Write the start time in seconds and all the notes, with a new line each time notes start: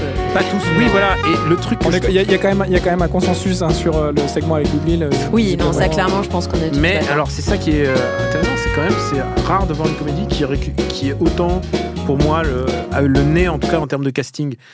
Already playing: F#1 F#3 A#3 C#4 F#4
0.16 F#4, kick, closed hi-hat
0.28 snare
0.39 F#3 A#3 C#4 F#4 G#4 A#4 C#5, snare, closed hi-hat
0.62 A#1 F#3 A#3 C#4 F#4 A#4, closed hi-hat
0.86 A#1 F#3 A#3 C#4 F#4, kick, snare, closed hi-hat
1.10 F#1, kick, closed hi-hat
1.23 G#4
1.32 G#1 F#3 A#3 C#4 F4 F#4 A#4 C#5, snare, closed hi-hat
1.41 F#4
1.57 A#1 F#4, closed hi-hat
1.80 B1 F#3 B3 C#4 F#4, kick, snare, closed hi-hat
2.04 kick, closed hi-hat
2.16 snare
2.27 F#3 B3 C#4 F#4 B4 C#5, snare, closed hi-hat
2.51 C#2 F#3 B3 C#4 F#4, closed hi-hat
2.75 F#3 B3 C#4 F4, kick, snare, closed hi-hat
2.82 F#4
2.99 C#2, kick, closed hi-hat
3.22 F#1 F#3 B3 C#4 F4 F#4 B4 C#5, snare, closed hi-hat
3.30 F#4
3.45 A#1, closed hi-hat
3.69 D#2 F#3 A#3 D#4 F4, kick, snare, closed hi-hat
3.92 kick, closed hi-hat
4.16 F#3 A#3 D#4 F#4 G#4 A#4 F5, snare, closed hi-hat
4.40 F#2 F#3 A#3 D#4 F4, closed hi-hat
4.64 F#2 F#3 A#3 D#4 F4, kick, snare, closed hi-hat
4.88 F2, kick, closed hi-hat
5.11 A#1 F#3 A#3 D#4 F#4 A#4 F5, snare, closed hi-hat
5.35 B1, closed hi-hat
5.58 C#2 F3 G#3 C#4 F4, kick, snare, closed hi-hat
5.83 kick, closed hi-hat
6.05 F3 G#3 C#4 F4 G#4 C#5, snare, closed hi-hat
6.28 F2 F3 G#3 C#4 F4, closed hi-hat
6.52 F3 G#3 C#4 D#4, kick, snare, closed hi-hat
6.76 F2 D#5, kick, closed hi-hat
6.99 F4 G#4 C#5, snare, closed hi-hat
7.24 C#2 G#4, closed hi-hat
7.36 F1
7.46 F#1 F#3 A#3 C#4 F#4, kick, snare, closed hi-hat
7.71 kick, closed hi-hat
7.83 snare
7.88 C5
7.95 F#3 A#3 C#4 F#4 A#4 C#5, snare, closed hi-hat
8.18 A#1 F#3 A#3 C#4 F#4, closed hi-hat
8.41 A#1 F#3 A#3 C#4 F#4 A#4, kick, snare, closed hi-hat
8.66 F#1, kick, closed hi-hat
8.89 G#1 F#3 A#3 C#4 F#4 G#4 A#4 C#5, snare, closed hi-hat
9.13 A#1 F#4, closed hi-hat
9.36 B1 F#3 B3 C#4 F#4, kick, snare, closed hi-hat
9.60 kick, closed hi-hat
9.72 snare
9.83 F#3 B3 C#4 F#4 B4 C#5, snare, closed hi-hat
10.07 C#2 F#3 B3 C#4 F4, closed hi-hat
10.31 F#3 B3 C#4 F#4, kick, snare, closed hi-hat
10.55 C#2, kick, closed hi-hat
10.78 F#3 B3 C#4 F#4 B4 C#5, snare, closed hi-hat
11.01 G#1, closed hi-hat
11.24 D#2 F#3 A#3 D#4 F4, kick, snare, closed hi-hat
11.49 kick, closed hi-hat
11.61 snare
11.72 F#3 A#3 D#4 F4 F#4 A#4 F5, snare, closed hi-hat
11.96 F2 F#3 A#3 D#4 G#4, closed hi-hat
12.19 F2 F3 A#3 D#4 F4, kick, snare, closed hi-hat
12.25 F#3
12.44 D#2, kick, closed hi-hat
12.66 F#3 A#3 D#4 F4 F#4 A#4 F5, snare, closed hi-hat
12.91 F2, closed hi-hat
13.14 C#2 F3 G#3 C#4 F4, kick, snare, closed hi-hat
13.38 kick, closed hi-hat
13.62 F3 G#3 C#4 F4 G#4 C#5 F5, snare, closed hi-hat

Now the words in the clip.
euh, mais- Pas tous, oui Non. voilà. Et le truc je Il y, a- il y a quand même il y a quand même un consensus hein, sur euh, le segment avec Boublil. Oui, non, ça clairement, je pense qu'on est tous Mais alors, c'est ça qui est intéressant, c'est quand même, c'est rare de voir une comédie qui, récu- qui est autant, pour moi, le, le nez, en tout cas, en termes de casting.